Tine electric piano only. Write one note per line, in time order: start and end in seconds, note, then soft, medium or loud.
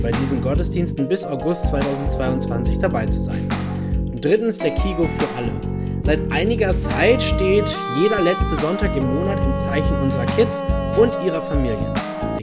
0.00 2.20 F3 medium
0.00 2.20 D#4 medium
0.00 0.95 G4 medium
0.00 0.95 G#4 medium
0.00 0.95 A#4 medium
0.99 1.21 A#4 soft
0.99 1.21 D#5 medium
1.23 1.40 C5 medium
1.23 1.39 F5 medium
1.41 1.64 D#5 medium
1.41 1.63 G#5 medium
1.65 1.82 C5 medium
1.65 1.82 G5 medium
1.83 2.06 C5 medium
1.83 2.05 F5 medium
2.08 2.47 G4 soft
2.08 2.47 C5 medium
2.24 5.58 F#3 medium
2.24 5.58 E4 medium
2.24 5.59 A4 medium
2.24 5.59 B4 medium
2.24 5.59 G#5 medium
6.04 8.96 F3 medium
6.04 8.97 G#3 medium
6.04 8.96 D#4 medium
6.04 8.96 G4 medium
6.04 8.97 A#4 medium
9.00 12.34 E3 medium
9.00 12.34 F#3 medium
9.00 12.34 G#4 medium
9.00 12.35 A4 medium
9.00 12.35 B4 medium
10.71 11.09 E5 medium
11.13 11.52 D#5 medium
11.56 11.94 E5 medium
11.98 12.19 F#5 medium
12.21 12.37 G#5 medium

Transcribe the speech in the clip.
bei diesen Gottesdiensten bis August 2022 dabei zu sein. Und drittens der Kigo für alle. Seit einiger Zeit steht jeder letzte Sonntag im Monat im Zeichen unserer Kids und ihrer Familien. Der